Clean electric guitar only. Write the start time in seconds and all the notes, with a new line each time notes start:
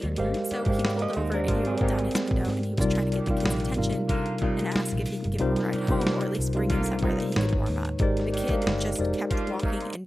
1.02 G4 D#5
1.17 D#4 C5
1.34 D4 A#4
1.67 C4 G#4